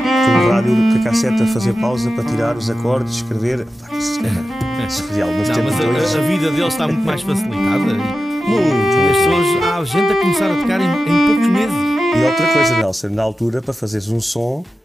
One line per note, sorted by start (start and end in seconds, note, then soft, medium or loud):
0.03 0.33 C4 medium
0.35 0.49 F3 medium
0.50 0.65 G3 medium
0.64 1.10 A3 medium
1.10 1.26 A#3 medium
1.27 1.59 A3 medium
1.59 1.75 G3 medium
1.76 1.92 A3 medium
1.93 2.26 A#3 medium
2.26 2.59 D3 medium
2.59 3.56 A#2 medium
3.89 4.18 D4 medium
4.20 4.35 A3 medium
4.35 4.51 A#3 soft
4.50 4.97 C4 medium
4.97 5.12 D4 medium
5.11 5.70 D#4 medium
5.72 6.00 F3 medium
5.72 6.02 C4 medium
6.02 6.32 D#4 medium
6.33 6.63 D4 medium
6.63 6.78 C4 medium
6.78 6.93 A#3 medium
6.93 7.08 A3 medium
7.08 7.23 F3 medium
7.22 7.37 G3 medium
7.38 7.53 A3 medium
7.52 7.81 G3 medium
7.52 7.83 D4 medium
7.83 7.99 A#3 medium
7.99 8.14 C4 medium
8.14 8.44 D4 medium
8.43 8.58 F4 medium
8.57 8.73 D#4 medium
8.72 9.32 G4 medium
9.32 9.62 F4 medium
9.61 9.69 A4 medium
9.91 10.21 G4 medium
10.21 10.36 F4 medium
10.37 10.51 D#4 medium
10.50 10.65 D4 medium
10.65 10.80 A#3 medium
10.79 10.94 C4 medium
10.94 11.07 D4 medium
11.08 11.38 D4 medium
11.39 11.54 A#3 medium
11.54 11.69 C4 medium
11.69 11.98 D4 medium
11.99 12.13 F4 medium
12.12 12.28 D#4 medium
12.27 12.81 E4 medium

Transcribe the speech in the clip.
com o rádio, com a cassete a fazer pausa para tirar os acordes, escrever. Pá, que isso era surreal. Nos Não, mas a, hoje, a- a vida deles está muito mais facilitada e, Muito, e, e as pessoas, há gente a começar a tocar em, em poucos meses. E outra coisa, Nelson, na altura, para fazeres um som,